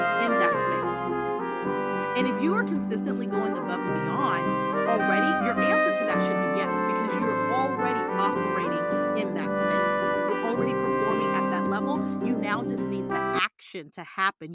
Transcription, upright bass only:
0.00 0.13 F1 medium
0.52 1.24 C2 medium
1.63 2.36 G1 medium
2.75 3.48 D2 medium
3.87 4.60 C2 medium
4.99 5.72 G2 medium
6.10 6.83 D2 medium
7.21 7.94 A1 medium
8.33 9.05 G1 medium
9.43 10.15 D2 medium
10.54 11.26 C2 medium
11.65 11.85 G2 medium
11.95 12.19 G1 medium
12.21 12.49 A#1 medium
12.52 12.75 C2 medium
12.77 13.39 C2 medium

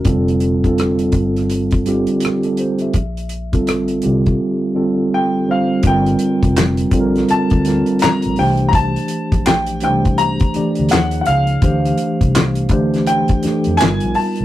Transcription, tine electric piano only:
0.05 0.51 D3 medium
0.05 0.51 G3 medium
0.05 0.52 C4 medium
0.05 0.52 F4 medium
0.05 0.52 A4 loud
0.64 1.66 D3 medium
0.64 1.66 G3 medium
0.64 1.67 C4 medium
0.64 1.67 F4 medium
0.64 1.67 A4 medium
1.85 2.94 D3 medium
1.85 2.94 G3 medium
1.85 2.94 C4 medium
1.85 2.95 F4 medium
1.85 2.21 G4 medium
2.22 2.43 G4 medium
2.45 2.58 A4 medium
2.59 2.80 C5 medium
2.82 3.15 E5 medium
3.52 3.95 D3 medium
3.52 3.95 G3 medium
3.52 3.95 C4 medium
3.52 3.96 F4 medium
3.52 3.96 A4 medium
4.02 4.65 D3 medium
4.02 4.65 G3 medium
4.02 4.65 C4 medium
4.02 4.65 F4 medium
4.02 4.66 G4 medium
4.74 5.37 D3 medium
4.74 5.37 G3 medium
4.74 5.37 C4 medium
4.74 5.38 F4 medium
4.74 5.38 A4 medium
5.48 5.79 D3 medium
5.48 5.79 G3 medium
5.48 5.79 C4 medium
5.48 5.79 F4 medium
5.48 5.79 C5 medium
5.84 6.76 D3 medium
5.84 6.76 G3 medium
5.84 6.77 C4 medium
5.84 6.77 F4 medium
5.84 6.77 A#4 medium
6.92 7.54 D3 medium
6.92 7.54 G3 medium
6.92 7.55 C4 medium
6.92 7.55 F4 medium
6.92 7.01 A4 medium
7.00 7.58 A#4 medium
7.64 8.36 D3 medium
7.64 8.37 G3 medium
7.64 8.37 C4 medium
7.64 8.37 F4 medium
7.64 8.37 A#4 medium
8.36 9.57 E3 medium
8.36 9.57 A3 medium
8.36 9.58 D4 medium
8.36 9.58 G4 medium
8.36 9.58 C5 medium
9.81 10.43 E3 medium
9.81 10.44 A3 medium
9.81 10.44 D4 medium
9.81 10.44 G4 medium
9.81 10.44 C5 medium
10.54 10.90 E3 medium
10.54 10.90 A3 medium
10.54 10.90 D4 medium
10.54 10.91 G4 medium
10.54 10.91 D5 medium
10.89 11.52 F3 medium
10.89 11.52 A#3 medium
10.89 11.52 D#4 medium
10.89 11.52 G#4 medium
10.89 10.98 C5 medium
10.98 11.56 C#5 medium
11.62 12.55 E3 medium
11.62 12.55 A3 medium
11.62 12.55 D4 medium
11.62 12.55 G4 medium
11.62 12.56 C5 medium
12.71 13.33 E3 medium
12.71 13.33 A3 medium
12.71 13.33 D4 medium
12.71 13.33 G4 medium
12.71 13.34 C5 medium
13.43 13.79 E3 medium
13.43 13.79 A3 medium
13.43 13.79 D4 medium
13.43 13.80 G4 medium
13.43 13.80 A4 medium
13.79 14.41 G3 medium
13.79 14.42 B3 medium
13.79 14.42 D#4 medium
13.79 14.42 F4 medium

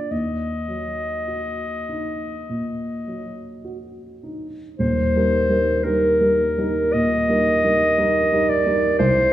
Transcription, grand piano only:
0.00 0.14 A#2 soft
0.00 0.14 D4 soft
0.00 0.14 F4 soft
0.11 2.45 D#2 soft
0.68 1.64 F#3 soft
1.28 2.25 F#4 soft
1.89 2.84 D#4 soft
2.49 3.42 A#2 soft
3.07 4.00 F#3 soft
3.65 4.58 F#4 soft
4.23 4.80 D#4 soft
4.79 5.14 D#1 soft
4.79 5.14 D#2 soft
5.16 5.47 G3 soft
5.16 5.47 D#4 soft
5.16 5.47 A#4 soft
5.50 5.81 G3 soft
5.50 5.81 D#4 soft
5.50 5.81 A#4 soft
5.85 6.16 G3 soft
5.85 6.16 D#4 soft
5.85 6.17 A#4 soft
6.21 6.54 G3 soft
6.21 6.54 D#4 soft
6.21 6.54 A#4 soft
6.58 6.90 G3 soft
6.58 6.91 D#4 soft
6.58 6.91 A#4 soft
6.94 7.28 A#2 soft
7.29 7.60 G3 soft
7.29 7.60 D#4 soft
7.29 7.60 A#4 soft
7.64 7.95 G3 soft
7.64 7.95 D#4 soft
7.64 7.95 A#4 soft
7.98 8.29 G3 soft
7.98 8.29 D#4 soft
7.98 8.29 A#4 soft
8.33 8.63 G3 soft
8.33 8.63 D#4 soft
8.33 8.63 A#4 soft
8.66 8.96 G3 soft
8.66 8.96 D#4 soft
8.66 8.97 A#4 soft
8.99 9.31 C2 medium

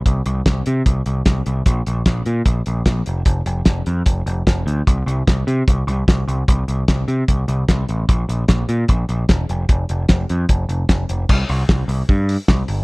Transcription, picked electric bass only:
0.06 0.21 C2 medium
0.26 0.41 C2 medium
0.46 0.61 C2 medium
0.67 0.81 C3 medium
0.86 1.01 C2 medium
1.06 1.21 C2 medium
1.26 1.41 C2 medium
1.47 1.61 C2 medium
1.66 1.81 A#1 medium
1.87 2.02 A#1 medium
2.06 2.21 A#1 medium
2.26 2.41 A#2 medium
2.46 2.61 A#1 medium
2.67 2.82 A#1 medium
2.86 3.01 A#1 medium
3.07 3.22 F1 medium
3.26 3.41 F1 medium
3.46 3.61 F1 medium
3.66 3.81 F1 medium
3.87 4.02 F2 medium
4.06 4.21 F1 medium
4.26 4.41 F1 medium
4.47 4.62 F1 medium
4.66 4.81 D2 medium
4.87 5.02 C2 medium
5.06 5.22 C2 medium
5.28 5.42 C2 medium
5.47 5.62 C3 medium
5.68 5.82 C2 medium
5.87 6.02 C2 medium
6.08 6.23 C2 medium
6.28 6.43 C2 medium
6.48 6.63 C2 medium
6.68 6.83 C2 medium
6.89 7.03 C2 medium
7.08 7.23 C3 medium
7.29 7.43 C2 medium
7.48 7.63 C2 medium
7.69 7.83 C2 medium
7.89 8.04 A1 medium
8.09 8.24 A#1 medium
8.29 8.44 A#1 medium
8.49 8.64 A#1 medium
8.69 8.84 A#2 medium
8.89 9.04 A#1 medium
9.09 9.24 A#1 medium
9.29 9.44 E1 medium
9.50 9.64 F1 medium
9.69 9.84 F1 medium
9.90 10.04 F1 medium
10.10 10.24 F1 medium
10.30 10.44 F2 medium
10.50 10.64 F1 medium
10.69 10.84 F1 medium
10.89 11.04 F1 medium
11.10 11.24 F1 medium
11.30 11.43 C2 loud
11.50 11.63 C2 medium
11.69 11.82 C2 medium
11.88 12.02 C2 medium
12.09 12.36 G2 medium
12.49 12.62 C2 medium
12.69 12.82 G1 medium

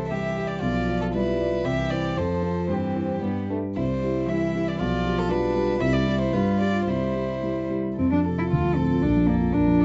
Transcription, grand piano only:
0.00 0.64 C2 soft
0.00 0.12 G4 soft
0.00 0.12 E5 soft
0.12 0.34 G3 soft
0.12 0.34 G4 soft
0.12 0.34 E5 soft
0.37 0.60 G4 soft
0.37 0.60 E5 soft
0.62 0.87 B1 soft
0.88 1.12 F4 soft
0.88 1.12 D5 soft
1.15 1.38 G3 soft
1.15 1.38 F4 soft
1.15 1.38 D5 soft
1.40 1.63 F4 soft
1.40 1.63 D5 soft
1.65 1.90 C2 soft
1.91 2.14 E4 soft
1.91 2.15 C5 soft
2.17 2.42 F2 soft
2.42 2.66 F4 soft
2.42 2.66 C5 soft
2.69 2.95 G2 soft
2.95 3.19 E4 soft
2.95 3.19 C5 soft
3.22 3.48 G2 soft
3.50 3.74 D4 soft
3.50 3.74 B4 soft
3.77 4.02 C2 soft
4.03 4.26 E4 soft
4.03 4.26 G4 soft
4.29 4.52 G3 soft
4.29 4.52 E4 soft
4.29 4.53 G4 soft
4.55 4.78 E4 soft
4.55 4.78 G4 soft
4.80 5.05 B1 soft
5.05 5.28 F4 soft
5.05 5.28 G4 soft
5.31 5.54 G3 soft
5.31 5.53 F4 soft
5.31 5.54 G4 soft
5.56 5.79 F4 soft
5.56 5.79 G4 soft
5.81 6.06 C2 soft
6.07 6.31 E4 soft
6.07 6.31 G4 soft
6.33 6.59 G2 soft
6.60 6.85 F4 soft
6.60 6.85 G4 soft
6.87 7.14 C2 soft
7.15 7.40 E4 soft
7.15 7.40 G4 soft
7.43 7.68 G3 soft
7.43 7.68 E4 soft
7.43 7.68 G4 soft
7.70 7.95 E4 soft
7.70 7.95 G4 soft
7.98 8.49 F2 soft
8.12 8.33 F3 soft
8.27 8.47 C3 soft
8.39 8.51 F4 soft
8.53 9.02 D2 soft
8.64 8.85 F3 soft
8.79 8.99 A2 soft
8.92 9.04 F4 soft
9.04 9.53 A#1 soft
9.17 9.37 F3 soft
9.29 9.50 F2 soft
9.42 9.63 F4 soft
9.54 9.85 A#1 soft
9.67 9.85 F3 soft
9.81 9.85 F2 soft

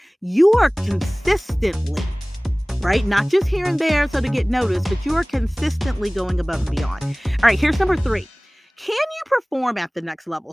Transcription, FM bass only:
0.77 0.88 F#2 loud
0.91 0.99 F#2 medium
1.01 1.12 F#2 loud
1.25 1.36 F#1 medium
1.49 1.68 D#2 medium
1.73 2.12 D#2 medium
2.10 2.36 F#1 loud
2.35 2.65 B1 loud
2.69 2.80 B1 loud
2.83 2.91 B1 medium
2.93 3.04 B1 medium
3.17 3.28 C#3 medium
3.41 3.52 B1 medium
3.55 3.63 C#3 soft
3.65 3.76 C#3 loud
4.13 4.24 C#2 medium
4.27 4.35 C#3 medium
4.61 4.72 F#2 loud
4.75 4.83 F#2 medium
4.86 4.96 F#2 loud
5.09 5.20 F#1 medium
5.33 5.53 D#2 medium
5.57 5.96 D#2 medium
5.95 6.20 F#1 loud
6.19 6.49 B1 loud
6.53 6.64 B1 loud
6.67 6.75 B1 medium
6.77 6.88 B1 medium
7.01 7.12 C#3 medium
7.25 7.36 B1 loud
7.39 7.47 C#2 soft
7.49 7.82 C#2 loud
7.87 7.95 C#2 loud
7.97 8.20 F#2 loud

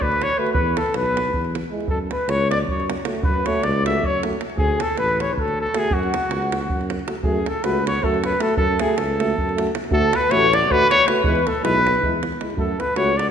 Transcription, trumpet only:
0.02 0.24 B4 loud
0.23 0.40 C#5 loud
0.38 0.52 B4 medium
0.53 0.79 B4 loud
0.77 0.94 A4 medium
0.97 1.44 B4 medium
1.89 1.99 A4 medium
2.12 2.31 B4 medium
2.29 2.50 C#5 loud
2.51 2.59 D5 loud
2.69 2.88 C#5 medium
3.24 3.48 B4 medium
3.46 3.65 C#5 medium
3.64 3.86 D5 loud
3.87 4.07 E5 loud
4.05 4.24 C#5 loud
4.58 4.83 G#4 medium
4.82 4.98 A4 loud
4.99 5.23 B4 loud
5.22 5.35 C#5 medium
5.34 5.41 B4 medium
5.40 5.58 A4 loud
5.61 5.79 A4 loud
5.78 5.95 G#4 loud
5.93 6.92 F#4 medium
7.24 7.50 G#4 medium
7.48 7.65 A4 medium
7.64 7.86 B4 medium
7.87 8.05 C#5 loud
8.04 8.24 A4 medium
8.25 8.43 B4 loud
8.42 8.56 A4 medium
8.57 8.82 A4 loud
8.81 9.00 G#4 medium
8.98 9.74 A4 medium
9.93 10.17 A4 loud
10.16 10.33 B4 loud
10.31 10.55 C#5 loud
10.54 10.73 D5 loud
10.71 10.90 B4 loud
10.90 11.09 C#5 loud
11.07 11.24 B4 loud
11.25 11.49 B4 medium
11.48 11.63 A4 medium
11.64 12.12 B4 loud
12.59 12.82 A4 medium
12.80 12.96 B4 medium
12.96 13.18 C#5 loud
13.17 13.29 D5 loud

